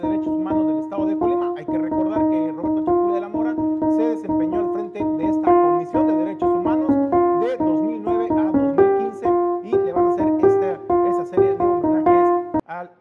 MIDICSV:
0, 0, Header, 1, 2, 480
1, 0, Start_track
1, 0, Key_signature, -3, "major"
1, 0, Tempo, 472069
1, 516, Time_signature, 7, 3, 24, 8
1, 12808, End_track
2, 0, Start_track
2, 0, Title_t, "Grand piano"
2, 0, Program_c, 0, 0
2, 32, Note_on_c, 0, 63, 54
2, 169, Note_off_c, 0, 63, 0
2, 267, Note_on_c, 0, 63, 47
2, 406, Note_off_c, 0, 63, 0
2, 511, Note_on_c, 0, 63, 64
2, 786, Note_off_c, 0, 63, 0
2, 993, Note_on_c, 0, 63, 54
2, 1132, Note_off_c, 0, 63, 0
2, 1232, Note_on_c, 0, 65, 59
2, 1508, Note_off_c, 0, 65, 0
2, 1710, Note_on_c, 0, 63, 48
2, 1850, Note_off_c, 0, 63, 0
2, 1946, Note_on_c, 0, 63, 58
2, 2087, Note_off_c, 0, 63, 0
2, 2195, Note_on_c, 0, 63, 67
2, 2471, Note_off_c, 0, 63, 0
2, 2678, Note_on_c, 0, 63, 57
2, 2817, Note_off_c, 0, 63, 0
2, 2921, Note_on_c, 0, 65, 61
2, 3196, Note_off_c, 0, 65, 0
2, 3396, Note_on_c, 0, 63, 49
2, 3536, Note_off_c, 0, 63, 0
2, 3637, Note_on_c, 0, 63, 57
2, 3777, Note_off_c, 0, 63, 0
2, 3880, Note_on_c, 0, 63, 69
2, 4156, Note_off_c, 0, 63, 0
2, 4360, Note_on_c, 0, 63, 58
2, 4499, Note_off_c, 0, 63, 0
2, 4600, Note_on_c, 0, 65, 54
2, 4876, Note_off_c, 0, 65, 0
2, 5083, Note_on_c, 0, 63, 54
2, 5222, Note_off_c, 0, 63, 0
2, 5318, Note_on_c, 0, 63, 58
2, 5458, Note_off_c, 0, 63, 0
2, 5560, Note_on_c, 0, 65, 75
2, 5836, Note_off_c, 0, 65, 0
2, 6043, Note_on_c, 0, 63, 67
2, 6318, Note_off_c, 0, 63, 0
2, 6525, Note_on_c, 0, 65, 61
2, 6663, Note_off_c, 0, 65, 0
2, 6762, Note_on_c, 0, 63, 60
2, 6901, Note_off_c, 0, 63, 0
2, 7002, Note_on_c, 0, 61, 63
2, 7141, Note_off_c, 0, 61, 0
2, 7243, Note_on_c, 0, 65, 76
2, 7517, Note_off_c, 0, 65, 0
2, 7727, Note_on_c, 0, 63, 63
2, 8000, Note_off_c, 0, 63, 0
2, 8203, Note_on_c, 0, 65, 61
2, 8341, Note_off_c, 0, 65, 0
2, 8440, Note_on_c, 0, 63, 67
2, 8579, Note_off_c, 0, 63, 0
2, 8684, Note_on_c, 0, 61, 69
2, 8822, Note_off_c, 0, 61, 0
2, 8928, Note_on_c, 0, 67, 84
2, 9200, Note_off_c, 0, 67, 0
2, 9405, Note_on_c, 0, 65, 66
2, 9678, Note_off_c, 0, 65, 0
2, 9889, Note_on_c, 0, 67, 64
2, 10024, Note_off_c, 0, 67, 0
2, 10129, Note_on_c, 0, 65, 66
2, 10264, Note_off_c, 0, 65, 0
2, 10367, Note_on_c, 0, 63, 68
2, 10502, Note_off_c, 0, 63, 0
2, 10607, Note_on_c, 0, 67, 80
2, 10877, Note_off_c, 0, 67, 0
2, 11079, Note_on_c, 0, 65, 68
2, 11351, Note_off_c, 0, 65, 0
2, 11564, Note_on_c, 0, 67, 67
2, 11698, Note_off_c, 0, 67, 0
2, 11794, Note_on_c, 0, 65, 64
2, 11931, Note_off_c, 0, 65, 0
2, 12034, Note_on_c, 0, 63, 63
2, 12170, Note_off_c, 0, 63, 0
2, 12264, Note_on_c, 0, 65, 82
2, 12539, Note_off_c, 0, 65, 0
2, 12752, Note_on_c, 0, 63, 71
2, 12808, Note_off_c, 0, 63, 0
2, 12808, End_track
0, 0, End_of_file